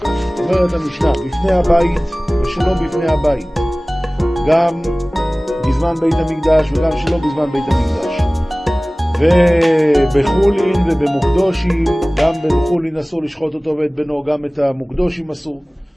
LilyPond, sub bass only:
\new Staff \with { instrumentName = "Sub bass" } { \clef bass \time 4/4 \key ees \minor \tempo 4 = 94 bes,,8 r16 ces,8 r16 bes,,16 r16 bes,,8. aes,,8 r16 bes,,16 r16 | ges,,8 r16 ges,,8 r16 f,,16 r16 ges,,8. f,,16 r8 ges,,8 | aes,,8 r16 bes,,8 r16 aes,,16 r16 aes,,8. ges,,16 r4 | ees,8 r16 ees,8 r16 des,16 r16 ees,8. des,16 r8 aes,,8 |
bes,,8 r16 ces,8 r16 bes,,16 r16 bes,,8. aes,,8 r16 bes,,16 r16 | }